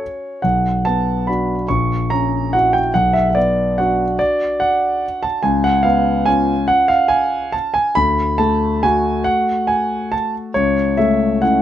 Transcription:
grand piano
Already playing: C#4 F#4 C#5
0.42 B1 F#5
0.85 B3 A5
1.27 D4 F#4 B5
1.68 A#1 C#6
2.10 C#4 A#5
2.53 E4 F#4 F#5
2.73 G5
2.94 B1 F#5
3.13 E5
3.30 E5
3.35 B3 D5
3.78 D4 F#4 F#5
4.19 D5
4.60 F#5
5.23 A5
5.43 C#2 G#5
5.64 F#5
5.83 B3 F5
6.26 C#4 F4 G#5
6.68 F#5
6.88 F5
7.08 G#5
7.52 A5
7.74 G#5
7.95 D2 B5
8.38 A3 A5
8.83 A3 F#4 G#5
9.24 F#5
9.67 G#5
10.12 A5
10.54 C#2 C#5
10.97 A3 E5
11.42 C#4 E4 F#5

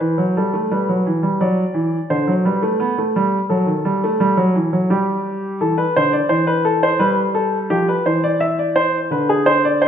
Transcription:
grand piano
0.00 E3 B4
0.18 F#3
0.37 G3 A4
0.53 A3
0.71 G3 B4
0.89 F#3
1.07 E3
1.23 G3
1.41 F#3 D5
1.74 E3
2.10 D3 C5
2.28 F#3
2.45 G3 B4
2.62 A3
2.80 B3
2.98 A3
3.16 G3
3.49 F#3 A4
3.66 D#3
3.85 G3
4.04 A3
4.20 G3
4.37 F#3
4.55 E3
4.73 F#3
4.90 G3 G4
5.61 E3 A4
5.78 B4
5.96 D3 C5
6.13 D5
6.29 E3 C5
6.47 B4
6.65 A4
6.83 C5
6.99 G3 B4
7.35 A4
7.70 F3 G4
7.89 B4
8.05 E3 C5
8.24 D5
8.40 E5
8.59 D5
8.76 C5
9.11 D3 B4
9.29 G#4
9.46 C5
9.65 D5
9.82 C5

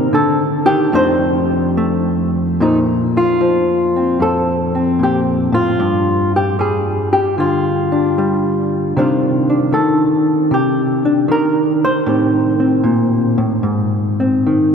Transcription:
hollow-body jazz guitar
Already playing: C3 D#3 A#3 D4 A#4
0.13 D3 A4
0.66 D#3 G4
0.93 F2 A3 D4 D#4 C5
1.77 A3
2.60 A#2 F3 A3 D#4
3.17 F4
3.41 F3
3.96 C4
4.20 F2 A4
4.75 C4
4.99 A#2
5.03 G4
5.52 A2 F4
5.79 G2
6.36 G4
6.59 G3 G#4
7.13 G4
7.38 D3 F4
7.92 D4
8.18 G3
8.97 C3 D#3 D4 F4 C5
9.50 D4
9.72 D#3 A4
10.51 C3 G4
11.05 D4
11.28 D#3 A#4
11.85 C5
12.06 A2 D#3 C4 G4
12.60 C4
12.84 A#2
13.38 A2
13.63 G#2
14.20 C4
14.46 D#3

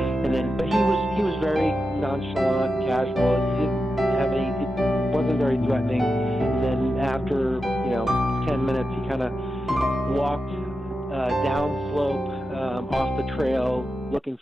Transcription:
grand piano
Already playing: C2 E4 C5
0.28 G3
0.71 F#3 C5 A5
1.16 G3
1.56 G2 C5 G5
1.98 G3
2.36 F#3 G4 E5
2.77 G3
3.16 B1 G4 D5
3.58 G3
3.98 F#3 G4 E5
4.39 G3
4.77 B1 G4 D5
5.19 B2
5.60 A2
6.00 G3 A4 F#5
6.40 C2 G4 E5
6.80 G3
7.20 F#3
7.62 G3 B4 G5
8.07 B1 G5 D6
8.50 G3
8.91 F#3
9.31 G3
9.68 C2 C6
9.76 D6
9.81 D#5 C6
10.09 G3
10.50 F#3
10.90 G3
11.29 G2 C5 A5
11.70 G3
12.09 F#3 C5 G5
12.51 G3
12.90 C2 C5 G5
13.35 A3
13.76 G3

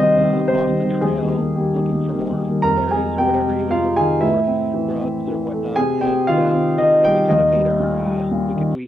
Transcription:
grand piano
Already playing: C3 C5 D#5
0.00 D#3 G3 C4
0.15 D#3 G3 C4
0.32 D#3 G3 C4
0.48 D#3 G3 C4 C5
0.67 D#3 G3 C4
0.83 D#3 G3 C4
1.01 D#2 G#4
1.21 D#3 G3 A#3
1.37 D#3 G3 A#3
1.56 D#3 G3 A#3 G4
1.74 D#3 G3 A#3
1.92 D#3 G3 A#3
2.12 D#3 G3 A#3
2.30 D#3 G3 A#3
2.48 D#3 G3 A#3
2.62 F2 A#4 A#5
2.91 G#3 G#4 G#5
3.18 C3 G4 G5
3.46 G#3
3.71 C3 F4 F5
3.96 D#3 G#4 G#5
4.21 A2 E4 E5
4.47 C4
4.74 E3
5.00 C4
5.27 E3
5.53 A3
5.76 C3 G#4 G#5
6.01 C4 G4 G5
6.27 D#3 F4 F5
6.54 C4
6.78 D#3 D#4 D#5
7.04 G3 G4 G5
7.29 D#2 D#4 D#5
7.56 G3
7.80 A#2
8.05 G3
8.31 A#2
8.56 D#3

